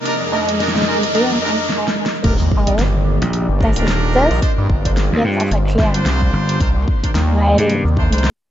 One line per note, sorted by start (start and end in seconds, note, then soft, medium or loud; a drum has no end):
0.00 riser medium
0.05 1.68 F2 medium
0.05 1.68 F3 medium
0.05 0.14 D4 loud
0.05 0.14 D#4 medium
0.05 0.14 G4 medium
0.05 1.68 G#4 medium
0.05 0.14 A#4 loud
0.05 0.27 D#5 medium
0.05 1.68 D#5 medium
0.05 closed hi-hat medium
0.32 0.42 D4 loud
0.32 0.42 D#4 medium
0.32 0.42 G4 medium
0.32 0.42 A#4 loud
0.32 0.54 D#5 medium
0.32 cross-stick medium
0.49 closed hi-hat medium
0.60 0.69 D4 loud
0.60 0.69 D#4 medium
0.60 0.69 G4 medium
0.60 0.69 A#4 loud
0.60 0.81 D#5 medium
0.60 snare soft
0.60 closed hi-hat medium
0.68 snare medium
0.76 snare medium
0.82 snare medium
0.87 0.96 D4 loud
0.87 0.96 D#4 medium
0.87 0.96 G4 medium
0.87 0.96 A#4 loud
0.87 1.09 D#5 medium
1.03 cross-stick soft
1.03 closed hi-hat medium
1.15 1.23 D4 loud
1.15 1.23 D#4 medium
1.15 1.23 G4 medium
1.15 1.23 A#4 loud
1.15 1.36 D#5 loud
1.15 closed hi-hat medium
1.31 snare soft
1.42 1.51 D4 loud
1.42 1.51 D#4 medium
1.42 1.51 G4 medium
1.42 1.51 A#4 loud
1.42 1.63 D#5 medium
1.70 snare medium
1.88 snare medium
2.06 snare medium
2.24 2.37 D#1 medium
2.24 4.40 D#3 medium
2.24 4.40 A#3 medium
2.24 2.33 D4 loud
2.24 2.33 D#4 medium
2.24 2.33 G4 medium
2.24 4.40 G4 medium
2.24 2.33 A#4 loud
2.24 4.40 D5 medium
2.24 kick loud
2.24 closed hi-hat medium
2.24 crash loud
2.24 impact medium
2.40 2.49 D#2 loud
2.52 kick loud
2.67 2.73 D4 medium
2.67 2.73 D#4 medium
2.67 2.73 G4 medium
2.67 2.73 A#4 medium
2.67 2.86 D#5 medium
2.67 kick medium
2.67 closed hi-hat medium
2.79 3.19 G1 loud
2.79 snare loud
2.79 closed hi-hat medium
3.22 3.46 A#1 loud
3.22 closed hi-hat medium
3.33 closed hi-hat medium
3.49 3.74 G1 loud
3.60 3.74 D4 medium
3.60 3.74 D#4 medium
3.60 3.74 G4 medium
3.60 3.74 A#4 medium
3.60 kick loud
3.76 4.28 D#1 loud
3.76 4.39 D4 loud
3.76 4.39 D#4 medium
3.76 4.39 G4 medium
3.76 4.39 A#4 loud
3.76 closed hi-hat medium
3.88 snare loud
3.88 closed hi-hat medium
4.31 4.40 A#1 loud
4.31 4.49 D#5 medium
4.31 closed hi-hat medium
4.42 6.58 G3 medium
4.42 6.58 C4 medium
4.42 4.51 D4 loud
4.42 4.51 F4 medium
4.42 6.58 F4 medium
4.42 4.51 G4 medium
4.42 4.51 C5 loud
4.42 kick loud
4.42 closed hi-hat medium
4.58 4.68 G2 medium
4.70 5.10 G1 medium
4.70 kick loud
4.70 cross-stick soft
4.85 4.91 D4 medium
4.85 4.91 F4 medium
4.85 4.91 G4 medium
4.85 4.91 C5 medium
4.85 5.40 D5 medium
4.85 kick medium
4.85 closed hi-hat medium
4.97 snare loud
4.97 closed hi-hat medium
5.12 5.22 D2 loud
5.24 5.49 G2 loud
5.40 closed hi-hat medium
5.51 5.77 G1 loud
5.51 closed hi-hat medium
5.78 6.04 G1 loud
5.78 5.92 D4 medium
5.78 5.92 F4 medium
5.78 5.92 G4 medium
5.78 5.92 C5 medium
5.78 kick loud
5.78 snare medium
5.94 6.58 D4 loud
5.94 6.57 F4 medium
5.94 6.57 G4 medium
5.94 6.57 C5 loud
5.94 closed hi-hat medium
6.06 6.31 C2 loud
6.06 snare loud
6.06 closed hi-hat medium
6.22 kick medium
6.33 6.59 G1 medium
6.49 closed hi-hat medium
6.60 6.74 C2 loud
6.60 8.30 C3 medium
6.60 8.30 D#3 medium
6.60 8.30 A#3 medium
6.60 6.69 D4 loud
6.60 6.69 D#4 medium
6.60 6.69 A#4 medium
6.60 6.69 C5 loud
6.60 8.30 D5 medium
6.60 kick loud
6.60 closed hi-hat medium
6.76 6.86 C2 loud
6.88 kick loud
7.03 7.10 D4 medium
7.03 7.10 D#4 medium
7.03 7.10 A#4 medium
7.03 7.10 C5 medium
7.03 kick medium
7.03 closed hi-hat medium
7.15 7.55 D#2 loud
7.15 snare loud
7.15 closed hi-hat medium
7.58 7.83 G2 loud
7.58 closed hi-hat medium
7.70 closed hi-hat medium
7.85 8.10 D#2 loud
7.97 8.10 D4 medium
7.97 8.10 D#4 medium
7.97 8.10 A#4 medium
7.97 8.10 C5 loud
7.97 kick loud
8.12 8.30 C2 medium
8.12 8.30 D4 loud
8.12 8.30 D#4 medium
8.12 8.30 A#4 loud
8.12 8.30 C5 loud
8.12 closed hi-hat medium
8.18 closed hi-hat medium
8.24 snare loud